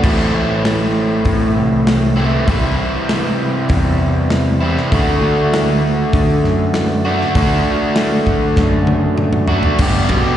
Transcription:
0.02 picked electric bass A1, overdriven electric guitar A2 E3 A3 C4 E4, kick, crash
0.33 picked electric bass A1
0.65 snare, open hi-hat
1.25 picked electric bass A2, kick, open hi-hat
1.56 picked electric bass C2
1.87 snare, open hi-hat
2.16 overdriven electric guitar A2 E3 A3 C4 E4
2.46 picked electric bass C2, overdriven electric guitar C3 E3 G3 C4 E4, kick, open hi-hat
3.09 snare, open hi-hat
3.69 picked electric bass E2, kick, open hi-hat
4.30 snare, open hi-hat
4.61 overdriven electric guitar C3 E3 G3 C4 E4
4.77 snare
4.92 picked electric bass D2, overdriven electric guitar D3 A3 D4 F#4, kick, open hi-hat
5.22 picked electric bass D2
5.54 snare, open hi-hat
6.13 picked electric bass D3, kick, open hi-hat
6.43 picked electric bass F#2, snare
6.74 snare, open hi-hat
7.05 overdriven electric guitar D3 A3 D4 F#4
7.21 snare
7.35 picked electric bass D2, overdriven electric guitar D3 A3 D4 F#4, kick, open hi-hat
7.96 snare, open hi-hat
8.27 kick
8.56 picked electric bass F#2, kick, snare
8.87 high tom
9.18 mid tom
9.33 mid tom
9.48 overdriven electric guitar A3 D4 F#4, floor tom
9.52 overdriven electric guitar D3
9.63 floor tom
9.78 picked electric bass G2, overdriven electric guitar G2 D3 G3 B3 D4 G4, kick, crash
10.09 overdriven electric guitar G2 D3 G3 B3 D4 G4, picked electric bass B2, kick, ride

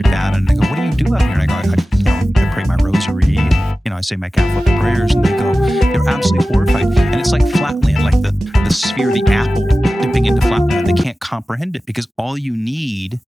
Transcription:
0.04 fingered electric bass G1, clean electric guitar E3 G3 A#3 D#4 G#4, kick, closed hi-hat, low conga
0.15 clean electric guitar F3 B3 E4 A4
0.20 closed hi-hat
0.33 muted clean electric guitar stroke, closed hi-hat, high conga
0.47 fingered electric bass B1, clean electric guitar D4, muted clean electric guitar stroke, kick, closed hi-hat
0.62 clean electric guitar F3 B3 E4 A4, snare, muted conga, high conga
0.77 clean electric guitar B3, closed hi-hat
0.91 fingered electric bass B1, muted clean electric guitar stroke, snare, closed hi-hat, low conga
1.05 clean electric guitar A#3, muted clean electric guitar stroke, closed hi-hat
1.19 clean electric guitar F3 B3 E4 A4, kick, closed hi-hat
1.33 fingered electric bass D2, muted clean electric guitar stroke, closed hi-hat, muted conga
1.48 clean electric guitar F3 B3 E4 B4, closed hi-hat, high conga
1.63 fingered electric bass F2, clean electric guitar G3, muted clean electric guitar stroke, closed hi-hat, high conga
1.77 muted clean electric guitar stroke, snare, muted conga
1.92 fingered electric bass G2, muted clean electric guitar stroke, kick, closed hi-hat, muted conga, high conga
2.06 clean electric guitar F3 B3 E4 A4, kick, open hi-hat
2.21 fingered electric bass F#1, clean electric guitar A#3, closed hi-hat, high conga
2.35 fingered electric bass G1, clean electric guitar F3 G3 B3 E4 A4, kick, closed hi-hat, muted conga, low conga
2.64 fingered electric bass B1, muted clean electric guitar stroke, closed hi-hat, high conga
2.79 clean electric guitar D4, muted clean electric guitar stroke, kick, closed hi-hat
2.94 clean electric guitar F3 B3 E4 A4, snare, high conga
3.08 clean electric guitar B3, muted fingered electric bass stroke, closed hi-hat
3.22 fingered electric bass D2, muted clean electric guitar stroke, kick, snare, closed hi-hat, low conga
3.37 clean electric guitar F3 A#3 B3 E4 A4, closed hi-hat
3.51 fingered electric bass G1, clean electric guitar F3 B3 E4 A4, kick, snare, crash
4.37 fingered electric bass G1, clean electric guitar F3 B3 E4 A4, tonewheel organ F4, kick, snare, crash
4.66 fingered electric bass G1, clean electric guitar F3 G3 B3 E4 A4, kick, closed hi-hat, low conga
4.81 closed hi-hat
4.95 muted clean electric guitar stroke, closed hi-hat, high conga
5.10 fingered electric bass B1, clean electric guitar D4, muted clean electric guitar stroke, kick, closed hi-hat
5.23 clean electric guitar F3 B3 E4 A4, tonewheel organ G4, snare, high conga
5.38 clean electric guitar B3, muted fingered electric bass stroke, closed hi-hat, muted conga
5.53 fingered electric bass B1, muted clean electric guitar stroke, snare, closed hi-hat, low conga
5.68 clean electric guitar A#3, muted clean electric guitar stroke, closed hi-hat
5.81 clean electric guitar F3 B3 E4 A4, tonewheel organ B4, kick, closed hi-hat
5.96 fingered electric bass D2, muted clean electric guitar stroke, closed hi-hat
6.10 clean electric guitar F3 B3 E4 B4, closed hi-hat, high conga
6.25 fingered electric bass F2, clean electric guitar G3, muted clean electric guitar stroke, closed hi-hat, high conga
6.38 tonewheel organ G4, muted clean electric guitar stroke, snare, muted conga
6.54 fingered electric bass G2, muted clean electric guitar stroke, kick, closed hi-hat, high conga
6.68 clean electric guitar F3 B3 E4 A4, kick, open hi-hat
6.81 fingered electric bass F#1, clean electric guitar A#3, tonewheel organ F4, muted clean electric guitar stroke, closed hi-hat, high conga
6.97 fingered electric bass G1, clean electric guitar E3 G3 A#3 D#4 G#4, kick, closed hi-hat, muted conga, low conga
7.08 clean electric guitar F3 B3 E4 A4
7.13 closed hi-hat
7.26 fingered electric bass B1, muted clean electric guitar stroke, closed hi-hat, high conga
7.40 clean electric guitar D4, muted clean electric guitar stroke, kick, closed hi-hat
7.53 clean electric guitar F3 B3 E4 A4, snare, muted conga, high conga
7.69 clean electric guitar B3, muted fingered electric bass stroke, closed hi-hat, muted conga
7.82 fingered electric bass D2, muted clean electric guitar stroke, kick, closed hi-hat, low conga
7.96 clean electric guitar F3 A#3 B3 E4 A4, closed hi-hat
8.11 fingered electric bass G1, clean electric guitar B3, muted clean electric guitar stroke, kick, closed hi-hat, muted conga
8.26 muted clean electric guitar stroke, closed hi-hat, muted conga
8.41 closed hi-hat, high conga
8.54 fingered electric bass F1, clean electric guitar F3 G3 B3 E4 A4, kick, closed hi-hat, high conga
8.69 muted clean electric guitar stroke, snare
8.83 clean electric guitar F3 B3 E4 A4, closed hi-hat, muted conga, high conga
8.97 clean electric guitar B3, tonewheel organ G4, muted clean electric guitar stroke, open hi-hat
9.11 clean electric guitar G3, muted clean electric guitar stroke, closed hi-hat, high conga
9.26 fingered electric bass G1, clean electric guitar E3 G3 A#3 D#4 G#4, kick, closed hi-hat, low conga
9.37 clean electric guitar F3 B3 E4 A4
9.42 closed hi-hat
9.56 muted clean electric guitar stroke, closed hi-hat, high conga
9.69 fingered electric bass B1, clean electric guitar D4, muted clean electric guitar stroke, kick, closed hi-hat
9.84 clean electric guitar F3 B3 E4 A4, tonewheel organ G4, snare, high conga
10.00 clean electric guitar B3, closed hi-hat
10.13 fingered electric bass B1, muted clean electric guitar stroke, snare, closed hi-hat, low conga
10.27 clean electric guitar A#3, muted clean electric guitar stroke, closed hi-hat
10.41 clean electric guitar F3 B3 E4 A4, tonewheel organ F4, kick, closed hi-hat, muted conga
10.55 fingered electric bass D2, muted clean electric guitar stroke, closed hi-hat, muted conga
10.69 clean electric guitar F3 B3 E4 B4, closed hi-hat, high conga
10.84 fingered electric bass F2, clean electric guitar G3, tonewheel organ F4, muted clean electric guitar stroke, closed hi-hat, high conga
10.98 muted clean electric guitar stroke, snare, muted conga

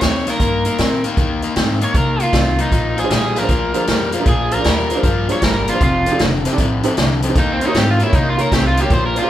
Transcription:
Already playing: overdriven electric guitar C#5
0.01 upright bass D#2, overdriven electric guitar D#3 C4, snare, closed hi-hat
0.27 overdriven electric guitar D#3 A#3 A#4, snare, closed hi-hat
0.40 upright bass G2, overdriven electric guitar D#3 A#3, kick, closed hi-hat
0.65 overdriven electric guitar D#3 A#3, closed hi-hat
0.78 upright bass A#2, overdriven electric guitar D#3 C4, snare, closed hi-hat
1.04 overdriven electric guitar D#3 A#3, closed hi-hat
1.17 upright bass D#2, overdriven electric guitar D#3 A#3, kick, closed hi-hat
1.42 overdriven electric guitar D#3 A#3, closed hi-hat
1.56 upright bass G#2, overdriven electric guitar D#3 C4, snare, closed hi-hat
1.81 overdriven electric guitar D#3 A#3 C#5, closed hi-hat
1.94 upright bass C3, overdriven electric guitar D#3 A#3 A#4, kick, closed hi-hat
2.20 overdriven electric guitar D#3 A#3 F4, closed hi-hat
2.33 upright bass C2, overdriven electric guitar D#3 C4, kick, snare, closed hi-hat
2.58 overdriven electric guitar D#3 A#3 D#4, closed hi-hat
2.72 upright bass A#1, overdriven electric guitar A#2 F3, kick, closed hi-hat
2.97 overdriven electric guitar A#2 F3 G#4, honky-tonk piano G#4 C5, closed hi-hat
3.03 honky-tonk piano D4 F4 G#4 C5
3.10 upright bass A#1, overdriven electric guitar A#2 G3 G#4, snare, closed hi-hat
3.34 overdriven electric guitar A#2 F3 A#4, honky-tonk piano G#4 C5, snare, closed hi-hat
3.41 honky-tonk piano D4 F4 G#4 C5
3.48 upright bass D2, overdriven electric guitar A#2 F3, kick, closed hi-hat
3.74 overdriven electric guitar A#2 F3, honky-tonk piano D4 F4 G#4 C5, closed hi-hat
3.87 upright bass F2, overdriven electric guitar A#2 G3, snare, closed hi-hat
4.12 overdriven electric guitar A#2 F3, honky-tonk piano G#4 C5, closed hi-hat
4.19 honky-tonk piano D4 F4 G#4 A#4
4.26 upright bass A#1, overdriven electric guitar A#2 F3 G#4, kick, closed hi-hat
4.50 overdriven electric guitar A#2 F3, honky-tonk piano G#4 C5, closed hi-hat
4.55 honky-tonk piano D4 F4 G#4 D5, overdriven electric guitar A#4
4.64 upright bass D#2, overdriven electric guitar A#2 G3, snare, closed hi-hat
4.88 overdriven electric guitar A#2 F3, honky-tonk piano G#4 C5, closed hi-hat
4.95 honky-tonk piano D4 F4 G#4 C5
5.03 upright bass G2, overdriven electric guitar A#2 F3, kick, closed hi-hat
5.28 overdriven electric guitar A#2 F3, honky-tonk piano D4 F4 G#4 C5, closed hi-hat
5.32 overdriven electric guitar C#5
5.42 upright bass G1, overdriven electric guitar A#2 G3 A#4, kick, snare, closed hi-hat
5.66 overdriven electric guitar A#2 F3 F4, honky-tonk piano G#4 A#4, closed hi-hat
5.72 honky-tonk piano D4 F4 G#4 C5
5.81 upright bass F1, overdriven electric guitar F2 C3 F4, kick, closed hi-hat
6.05 overdriven electric guitar F2 C3, honky-tonk piano A4 C5, closed hi-hat
6.11 honky-tonk piano D#4 G4 A4 D5
6.19 upright bass F1, overdriven electric guitar F2 D3, snare, closed hi-hat
6.43 overdriven electric guitar F2 C3, honky-tonk piano A4 C5, snare, closed hi-hat
6.52 honky-tonk piano D#4 G4 A4 D5
6.58 upright bass A1, overdriven electric guitar F2 C3, kick, closed hi-hat
6.83 overdriven electric guitar F2 C3, honky-tonk piano D#4 G4 A4 C5, closed hi-hat
6.97 upright bass C2, overdriven electric guitar F2 D3, snare, closed hi-hat
7.22 overdriven electric guitar F2 C3, honky-tonk piano A4 C5, closed hi-hat
7.28 honky-tonk piano D#4 G4 A4 C5
7.35 upright bass D#2, overdriven electric guitar D#3 A#3 D#4, kick, closed hi-hat
7.52 overdriven electric guitar C4
7.60 overdriven electric guitar D#3 A#3, honky-tonk piano A#4 C#5, closed hi-hat
7.66 overdriven electric guitar D#4, honky-tonk piano F4 G4 A#4 C#5
7.74 upright bass G#2, overdriven electric guitar D#3 C4 G4, snare, closed hi-hat
7.91 overdriven electric guitar F4
7.99 overdriven electric guitar D#3 A#3, honky-tonk piano A#4 C#5, closed hi-hat
8.03 overdriven electric guitar E4, honky-tonk piano F4 G4
8.08 honky-tonk piano A#4 C#5
8.13 upright bass C3, overdriven electric guitar D#3 A#3 D#4, kick, closed hi-hat
8.29 overdriven electric guitar F4
8.38 overdriven electric guitar D#3 A#3 A#4, honky-tonk piano F4 G4 A#4 C#5, closed hi-hat
8.52 upright bass C2, overdriven electric guitar D#3 C4 G4, kick, snare, closed hi-hat
8.67 overdriven electric guitar F4
8.76 overdriven electric guitar D#3 A#3, honky-tonk piano A#4 D#5, closed hi-hat
8.80 honky-tonk piano F4 G4 A#4 C#5, overdriven electric guitar G4
8.90 upright bass A#1, overdriven electric guitar A#2 F3 C5, kick, closed hi-hat
9.06 overdriven electric guitar A#4
9.14 overdriven electric guitar A#2 F3, honky-tonk piano C5 D5, closed hi-hat
9.19 overdriven electric guitar F4, honky-tonk piano F4
9.23 honky-tonk piano G#4 C5 D5

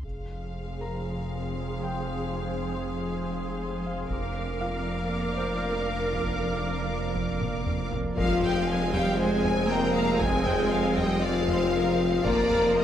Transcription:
0.03 sub bass F1, double bass section F1, cello section F2, ambient pad F3 C4 G#4 C5, french horn section G#3 C4, viola section G#4, violin section F5 C6, taiko
0.81 felt piano A#4 A#5
1.83 felt piano G5
3.86 felt piano F5
4.09 sub bass F1, double bass section F1, cello section F2, ambient pad F3 A#3 A#4 D5, french horn section A#3 D4, viola section A#4, violin section F5 D6, taiko
4.60 felt piano F4 F5
5.37 felt piano C5
6.13 taiko
7.15 taiko
7.41 taiko mid
7.66 taiko low-mid
7.92 taiko low
8.16 tuba F1, sub bass F1, double bass section F2, ambient pad F3 C4 G#4 F5, trombone section F3 C4, cello section F3, viola section G#3 C4, french horn section F4, felt piano A#4, violin section F5, taiko
8.42 violin section G5, taiko low-mid
8.69 violin section G#5
8.93 cello section G3, french horn section G4, violin section F5 G5, taiko low-mid
9.19 cello section G#3, french horn section G#4, violin section C5 G#5
9.44 violin section G#5, taiko low-mid
9.69 cello section A#3, french horn section A#4, violin section G5 A#5
9.95 violin section F5
10.19 cello section G#3, french horn section G#4, violin section G#5, taiko
10.45 violin section G5, taiko low-mid
10.71 violin section F5
10.97 cello section G3, french horn section G4, violin section D#5 G5, taiko low-mid
11.23 cello section F3, french horn section F4, violin section D5 F5
11.48 violin section C5, taiko low-mid
11.74 violin section A#4
11.99 violin section C5
12.23 tuba F1, sub bass F1, double bass section F2, viola section F3 F4, ambient pad F3 F4 A#4 F5, trombone section F3 F4, cello section A#3, french horn section A#4, felt piano D5, violin section D5 A#5, taiko
12.50 taiko low-mid
12.77 violin section D#5

